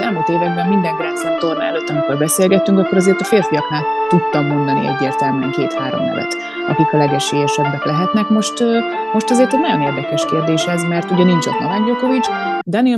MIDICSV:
0, 0, Header, 1, 5, 480
1, 0, Start_track
1, 0, Tempo, 369004
1, 112, Time_signature, 6, 3, 24, 8
1, 16407, End_track
2, 0, Start_track
2, 0, Title_t, "Hurdy-gurdy"
2, 0, Program_c, 0, 110
2, 117, Note_on_c, 0, 81, 85
2, 598, Note_off_c, 0, 81, 0
2, 598, Note_on_c, 0, 79, 79
2, 839, Note_off_c, 0, 79, 0
2, 839, Note_on_c, 0, 81, 82
2, 1306, Note_on_c, 0, 77, 78
2, 1315, Note_off_c, 0, 81, 0
2, 1575, Note_off_c, 0, 77, 0
2, 1575, Note_on_c, 0, 76, 90
2, 1797, Note_off_c, 0, 76, 0
2, 1797, Note_on_c, 0, 74, 79
2, 2039, Note_off_c, 0, 74, 0
2, 2039, Note_on_c, 0, 76, 82
2, 2291, Note_off_c, 0, 76, 0
2, 2291, Note_on_c, 0, 77, 85
2, 2524, Note_off_c, 0, 77, 0
2, 2524, Note_on_c, 0, 76, 78
2, 2762, Note_off_c, 0, 76, 0
2, 2762, Note_on_c, 0, 74, 76
2, 2981, Note_off_c, 0, 74, 0
2, 3244, Note_on_c, 0, 76, 84
2, 3492, Note_off_c, 0, 76, 0
2, 3492, Note_on_c, 0, 76, 81
2, 3712, Note_off_c, 0, 76, 0
2, 3712, Note_on_c, 0, 77, 82
2, 4207, Note_off_c, 0, 77, 0
2, 4207, Note_on_c, 0, 79, 83
2, 4443, Note_off_c, 0, 79, 0
2, 4443, Note_on_c, 0, 81, 99
2, 4671, Note_off_c, 0, 81, 0
2, 4671, Note_on_c, 0, 83, 88
2, 4920, Note_off_c, 0, 83, 0
2, 4920, Note_on_c, 0, 81, 90
2, 5158, Note_off_c, 0, 81, 0
2, 5158, Note_on_c, 0, 81, 89
2, 5628, Note_off_c, 0, 81, 0
2, 5628, Note_on_c, 0, 77, 82
2, 5856, Note_on_c, 0, 81, 101
2, 5870, Note_off_c, 0, 77, 0
2, 6341, Note_off_c, 0, 81, 0
2, 6341, Note_on_c, 0, 79, 87
2, 6589, Note_off_c, 0, 79, 0
2, 6589, Note_on_c, 0, 81, 85
2, 7059, Note_on_c, 0, 77, 76
2, 7071, Note_off_c, 0, 81, 0
2, 7304, Note_on_c, 0, 76, 89
2, 7306, Note_off_c, 0, 77, 0
2, 7508, Note_on_c, 0, 74, 76
2, 7531, Note_off_c, 0, 76, 0
2, 7773, Note_off_c, 0, 74, 0
2, 7773, Note_on_c, 0, 76, 79
2, 7998, Note_on_c, 0, 77, 77
2, 8023, Note_off_c, 0, 76, 0
2, 8487, Note_off_c, 0, 77, 0
2, 8487, Note_on_c, 0, 77, 82
2, 8718, Note_on_c, 0, 81, 94
2, 8722, Note_off_c, 0, 77, 0
2, 9209, Note_on_c, 0, 79, 78
2, 9215, Note_off_c, 0, 81, 0
2, 9460, Note_off_c, 0, 79, 0
2, 9460, Note_on_c, 0, 81, 84
2, 9948, Note_off_c, 0, 81, 0
2, 9948, Note_on_c, 0, 77, 75
2, 10174, Note_on_c, 0, 74, 74
2, 10190, Note_off_c, 0, 77, 0
2, 11143, Note_off_c, 0, 74, 0
2, 11374, Note_on_c, 0, 77, 69
2, 11606, Note_off_c, 0, 77, 0
2, 11606, Note_on_c, 0, 81, 93
2, 12101, Note_off_c, 0, 81, 0
2, 12101, Note_on_c, 0, 79, 80
2, 12350, Note_off_c, 0, 79, 0
2, 12350, Note_on_c, 0, 81, 84
2, 12836, Note_off_c, 0, 81, 0
2, 12836, Note_on_c, 0, 77, 78
2, 13048, Note_on_c, 0, 76, 83
2, 13074, Note_off_c, 0, 77, 0
2, 13293, Note_on_c, 0, 74, 73
2, 13299, Note_off_c, 0, 76, 0
2, 13551, Note_off_c, 0, 74, 0
2, 13551, Note_on_c, 0, 76, 77
2, 13791, Note_off_c, 0, 76, 0
2, 13791, Note_on_c, 0, 77, 79
2, 14267, Note_on_c, 0, 79, 89
2, 14270, Note_off_c, 0, 77, 0
2, 14493, Note_off_c, 0, 79, 0
2, 14493, Note_on_c, 0, 83, 105
2, 14987, Note_off_c, 0, 83, 0
2, 14987, Note_on_c, 0, 81, 91
2, 15227, Note_on_c, 0, 83, 89
2, 15228, Note_off_c, 0, 81, 0
2, 15688, Note_off_c, 0, 83, 0
2, 15688, Note_on_c, 0, 81, 86
2, 15926, Note_off_c, 0, 81, 0
2, 15926, Note_on_c, 0, 79, 98
2, 16022, Note_on_c, 0, 77, 83
2, 16059, Note_off_c, 0, 79, 0
2, 16059, Note_on_c, 0, 79, 88
2, 16164, Note_off_c, 0, 77, 0
2, 16164, Note_on_c, 0, 77, 86
2, 16183, Note_off_c, 0, 79, 0
2, 16407, Note_off_c, 0, 77, 0
2, 16407, End_track
3, 0, Start_track
3, 0, Title_t, "Shakuhachi"
3, 0, Program_c, 1, 77
3, 108, Note_on_c, 1, 69, 80
3, 830, Note_off_c, 1, 69, 0
3, 840, Note_on_c, 1, 69, 75
3, 1085, Note_on_c, 1, 67, 71
3, 1104, Note_off_c, 1, 69, 0
3, 1325, Note_on_c, 1, 65, 71
3, 1344, Note_off_c, 1, 67, 0
3, 1550, Note_on_c, 1, 64, 76
3, 1569, Note_off_c, 1, 65, 0
3, 1783, Note_on_c, 1, 62, 68
3, 1803, Note_off_c, 1, 64, 0
3, 2270, Note_on_c, 1, 65, 73
3, 2289, Note_off_c, 1, 62, 0
3, 2509, Note_on_c, 1, 64, 74
3, 2528, Note_off_c, 1, 65, 0
3, 2750, Note_on_c, 1, 62, 67
3, 2769, Note_off_c, 1, 64, 0
3, 2991, Note_off_c, 1, 62, 0
3, 3218, Note_on_c, 1, 64, 70
3, 3448, Note_off_c, 1, 64, 0
3, 3461, Note_on_c, 1, 64, 74
3, 3722, Note_on_c, 1, 65, 79
3, 3742, Note_off_c, 1, 64, 0
3, 4197, Note_on_c, 1, 67, 73
3, 4217, Note_off_c, 1, 65, 0
3, 4435, Note_on_c, 1, 69, 80
3, 4454, Note_off_c, 1, 67, 0
3, 4672, Note_on_c, 1, 71, 75
3, 4691, Note_off_c, 1, 69, 0
3, 4925, Note_on_c, 1, 69, 80
3, 4944, Note_off_c, 1, 71, 0
3, 5151, Note_off_c, 1, 69, 0
3, 5158, Note_on_c, 1, 69, 80
3, 5618, Note_on_c, 1, 65, 71
3, 5637, Note_off_c, 1, 69, 0
3, 5863, Note_on_c, 1, 69, 79
3, 5883, Note_off_c, 1, 65, 0
3, 6108, Note_off_c, 1, 69, 0
3, 6121, Note_on_c, 1, 69, 75
3, 6351, Note_on_c, 1, 67, 73
3, 6371, Note_off_c, 1, 69, 0
3, 6596, Note_on_c, 1, 69, 80
3, 6615, Note_off_c, 1, 67, 0
3, 6836, Note_on_c, 1, 67, 72
3, 6856, Note_off_c, 1, 69, 0
3, 7070, Note_on_c, 1, 65, 73
3, 7090, Note_off_c, 1, 67, 0
3, 7309, Note_on_c, 1, 64, 78
3, 7329, Note_off_c, 1, 65, 0
3, 7568, Note_on_c, 1, 62, 69
3, 7587, Note_off_c, 1, 64, 0
3, 7789, Note_on_c, 1, 64, 69
3, 7809, Note_off_c, 1, 62, 0
3, 8038, Note_on_c, 1, 65, 73
3, 8057, Note_off_c, 1, 64, 0
3, 8275, Note_off_c, 1, 65, 0
3, 8509, Note_on_c, 1, 65, 73
3, 8750, Note_on_c, 1, 69, 85
3, 8770, Note_off_c, 1, 65, 0
3, 8992, Note_off_c, 1, 69, 0
3, 9002, Note_on_c, 1, 69, 74
3, 9221, Note_off_c, 1, 69, 0
3, 9228, Note_on_c, 1, 67, 69
3, 9475, Note_on_c, 1, 69, 72
3, 9495, Note_off_c, 1, 67, 0
3, 9870, Note_off_c, 1, 69, 0
3, 10193, Note_on_c, 1, 62, 66
3, 11153, Note_off_c, 1, 62, 0
3, 11412, Note_on_c, 1, 65, 66
3, 11658, Note_on_c, 1, 69, 76
3, 11677, Note_off_c, 1, 65, 0
3, 12117, Note_on_c, 1, 67, 72
3, 12137, Note_off_c, 1, 69, 0
3, 12366, Note_on_c, 1, 69, 76
3, 12385, Note_off_c, 1, 67, 0
3, 12835, Note_on_c, 1, 65, 67
3, 12855, Note_off_c, 1, 69, 0
3, 13071, Note_on_c, 1, 64, 74
3, 13091, Note_off_c, 1, 65, 0
3, 13328, Note_on_c, 1, 62, 67
3, 13347, Note_off_c, 1, 64, 0
3, 13563, Note_on_c, 1, 64, 71
3, 13583, Note_off_c, 1, 62, 0
3, 13793, Note_on_c, 1, 65, 74
3, 13813, Note_off_c, 1, 64, 0
3, 14032, Note_off_c, 1, 65, 0
3, 14061, Note_on_c, 1, 65, 70
3, 14290, Note_on_c, 1, 67, 76
3, 14310, Note_off_c, 1, 65, 0
3, 14521, Note_on_c, 1, 71, 87
3, 14540, Note_off_c, 1, 67, 0
3, 15010, Note_on_c, 1, 69, 74
3, 15030, Note_off_c, 1, 71, 0
3, 15245, Note_on_c, 1, 71, 83
3, 15265, Note_off_c, 1, 69, 0
3, 15477, Note_off_c, 1, 71, 0
3, 15486, Note_on_c, 1, 71, 76
3, 15716, Note_on_c, 1, 69, 83
3, 15735, Note_off_c, 1, 71, 0
3, 15960, Note_on_c, 1, 67, 81
3, 15980, Note_off_c, 1, 69, 0
3, 16190, Note_on_c, 1, 65, 69
3, 16209, Note_off_c, 1, 67, 0
3, 16407, Note_off_c, 1, 65, 0
3, 16407, End_track
4, 0, Start_track
4, 0, Title_t, "Viola da gamba"
4, 0, Program_c, 2, 42
4, 11389, Note_on_c, 2, 53, 69
4, 11618, Note_on_c, 2, 57, 74
4, 11637, Note_off_c, 2, 53, 0
4, 12115, Note_on_c, 2, 55, 73
4, 12135, Note_off_c, 2, 57, 0
4, 12359, Note_on_c, 2, 57, 75
4, 12378, Note_off_c, 2, 55, 0
4, 12820, Note_on_c, 2, 53, 72
4, 12840, Note_off_c, 2, 57, 0
4, 13056, Note_on_c, 2, 52, 75
4, 13076, Note_off_c, 2, 53, 0
4, 13292, Note_on_c, 2, 50, 74
4, 13312, Note_off_c, 2, 52, 0
4, 13785, Note_on_c, 2, 53, 74
4, 13804, Note_off_c, 2, 50, 0
4, 14256, Note_on_c, 2, 55, 72
4, 14275, Note_off_c, 2, 53, 0
4, 14503, Note_off_c, 2, 55, 0
4, 14510, Note_on_c, 2, 59, 85
4, 15015, Note_on_c, 2, 57, 79
4, 15035, Note_off_c, 2, 59, 0
4, 15237, Note_on_c, 2, 59, 82
4, 15257, Note_off_c, 2, 57, 0
4, 15708, Note_on_c, 2, 57, 82
4, 15727, Note_off_c, 2, 59, 0
4, 15941, Note_off_c, 2, 57, 0
4, 15949, Note_on_c, 2, 55, 78
4, 16060, Note_off_c, 2, 55, 0
4, 16095, Note_on_c, 2, 55, 70
4, 16209, Note_on_c, 2, 53, 70
4, 16229, Note_off_c, 2, 55, 0
4, 16407, Note_off_c, 2, 53, 0
4, 16407, End_track
5, 0, Start_track
5, 0, Title_t, "Hurdy-gurdy"
5, 0, Program_c, 3, 110
5, 100, Note_on_c, 3, 50, 66
5, 108, Note_on_c, 3, 57, 67
5, 5868, Note_off_c, 3, 57, 0
5, 5868, Note_on_c, 3, 57, 65
5, 5874, Note_off_c, 3, 50, 0
5, 5874, Note_on_c, 3, 50, 70
5, 11641, Note_off_c, 3, 57, 0
5, 11641, Note_on_c, 3, 57, 71
5, 11644, Note_off_c, 3, 50, 0
5, 11644, Note_on_c, 3, 50, 68
5, 16407, Note_off_c, 3, 50, 0
5, 16407, Note_off_c, 3, 57, 0
5, 16407, End_track
0, 0, End_of_file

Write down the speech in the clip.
elmúlt években minden Grand Slam torna előtt, amikor beszélgettünk, akkor azért a férfiaknál tudtam mondani egyértelműen két-három nevet, akik a legesélyesebbek lehetnek. Most, most azért egy nagyon érdekes kérdés ez, mert ugye nincs ott Novák Djokovic, Daniel